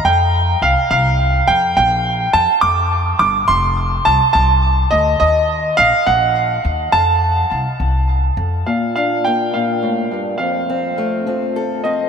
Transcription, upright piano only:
\new Staff \with { instrumentName = "Upright piano" } { \time 6/8 \key bes \major \tempo 4. = 70 g''4 f''8 f''4 g''8 | g''4 a''8 d'''4 d'''8 | c'''4 a''8 a''4 ees''8 | ees''4 f''8 ges''4 r8 |
a''2~ a''8 r8 | f''8 f''8 g''8 f''4 r8 | f''2~ f''8 ees''8 | }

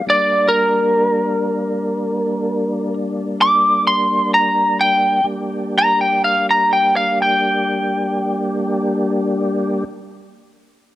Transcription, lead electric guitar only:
\new Staff \with { instrumentName = "Lead electric guitar" } { \time 12/8 \key g \minor \tempo 4. = 42 d''8 bes'2. r8 d'''8 c'''8 bes''8 g''8 | r8 bes''16 g''16 f''16 bes''16 g''16 f''16 g''1 | }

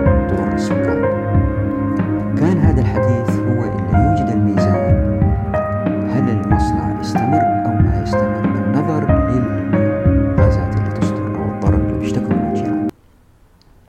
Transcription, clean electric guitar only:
\new Staff \with { instrumentName = "Clean electric guitar" } { \time 4/4 \key aes \major \tempo 4 = 93 f'4 des'8 f'8 des'4 ees'8 des'8 | g'4 ees'8 g'8 ees'4 f'8 ees'8 | g'4 ees'8 g'8 ees'4 f'8 ees'8 | f'4 des'8 f'8 des'4 ees'8 des'8 |
g'4 ees'8 g'8 ees'4 f'8 ees'8 | }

